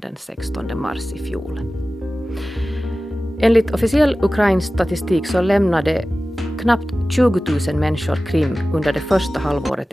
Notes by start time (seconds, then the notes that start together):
0.38 C2 C4 D#4 G4 A#4, kick
0.65 C4 D#4 G4 A#4
0.92 C2 C4 D#4 G4 A#4
1.19 C2 C4 D#4 G4 A#4
1.47 C2 C4 D#4 G4 A#4
1.61 mid tom
1.74 C2 C4 D#4 G4 A#4, kick
2.01 C2 C4 D#4 G4 C5
2.28 C2 C4 D#4 G4 A#4
2.56 D2 A#3 D4 G4 A#4, kick
2.83 A#3 D4 G4 A#4
3.10 D2 A#3 D4 G4 A#4
3.38 D2 A#3 D4 G4 A#4
3.65 D2 A#3 D4 G4 A#4
3.79 mid tom
3.92 D2 A#3 D4 G4 A#4 F5, kick
4.20 D2 A#3 D4 G4 A#4 G5
4.47 D2 A#3 D4 G4 A#4
4.74 D#2 A#3 D#4 F4 A#4, kick
5.02 A#3 D#4 F4 G#4
5.29 D#2 A#3 D#4 F4 G4, snare
5.56 D#2 A#3 D#4 F4 A#4
5.83 D#2 A#3 D#4 F4 A#4
5.97 mid tom
6.11 D#2 A#3 D#4 F4 A#4, kick
6.38 D#2 A#3 D#4 F4 A#4, snare
6.65 D#2 A#3 D#4 F4 A#4
6.92 F2 G#3 C4 F4 G#4, kick
7.20 G#3 C4 F4 G#4
7.47 F2 G#3 C4 F4 G#4, snare
7.74 F2 G#3 C4 F4 G#4, kick
8.01 F2 G#3 C4 F4 G#4, clap
8.15 clap
8.28 F2 G#3 C4 F4 G#4 F5
8.42 clap
8.56 F2 G#3 C4 F4 G#4 G#5, clap
8.83 A#1 G#3 C4 F4 G#4 A#5, clap
8.97 clap
9.10 C2 A#3 C4 D#4 G4 A#4 A#5, kick, crash
9.24 C4
9.38 C2 C4 D#4 G4 A#4
9.65 C2 C4 D#4 G4 A#4 C6, snare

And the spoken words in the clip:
den 16 mars i fjol. Enligt officiell ukrainsk statistik så lämnade knappt 20 000 människor Krim under det första halvåret